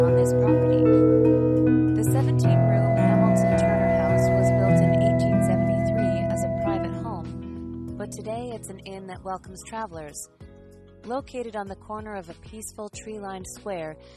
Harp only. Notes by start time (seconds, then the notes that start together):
Already playing: E2 B3 D#4 A4
0.08 B2
0.47 D#4
0.85 A4
1.25 D#4
1.66 B3
2.06 B2
2.44 E1
2.97 B1
3.51 E2
4.09 B2
4.68 E3
5.32 G3
5.98 B3
6.66 E4